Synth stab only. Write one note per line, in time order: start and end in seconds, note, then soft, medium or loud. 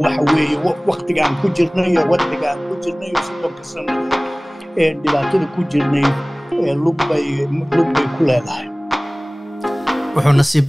0.04 0.25 C4 loud
0.04 0.25 F4 medium
0.04 0.25 G#4 loud
0.28 0.38 C4 medium
0.28 0.38 F4 medium
0.28 0.38 G#4 loud
1.96 2.06 C4 medium
1.96 2.06 F4 medium
1.96 2.06 G#4 loud
2.20 2.30 C4 medium
2.20 2.30 F4 medium
2.20 2.30 A#4 loud
3.88 4.09 C4 loud
3.88 4.09 F4 medium
3.88 4.09 G#4 loud
4.12 4.22 C4 loud
4.12 4.22 F4 medium
4.12 4.22 G#4 loud
5.22 5.29 C4 medium
5.22 5.29 F4 medium
5.22 5.29 G#4 loud
5.80 5.90 C4 medium
5.80 5.90 F4 medium
5.80 5.90 G#4 loud
6.04 6.14 C4 medium
6.04 6.14 F4 medium
6.04 6.14 A#4 loud
7.72 7.93 C4 loud
7.72 7.93 F4 medium
7.72 7.93 G#4 loud
7.96 8.06 C4 medium
7.96 8.06 F4 medium
7.96 8.06 G#4 loud
9.64 9.74 C4 medium
9.64 9.74 F4 medium
9.64 9.74 G#4 loud
9.88 9.98 C4 medium
9.88 9.98 F4 medium
9.88 9.98 A#4 loud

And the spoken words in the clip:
waxa weeye waktiga aan ku jirnay iyo wadciga aan ku jirnay iyo soddonka sannadood ee dhibaatada ku jirnay lugbay lug bay ku leedahay wuxuu nasiib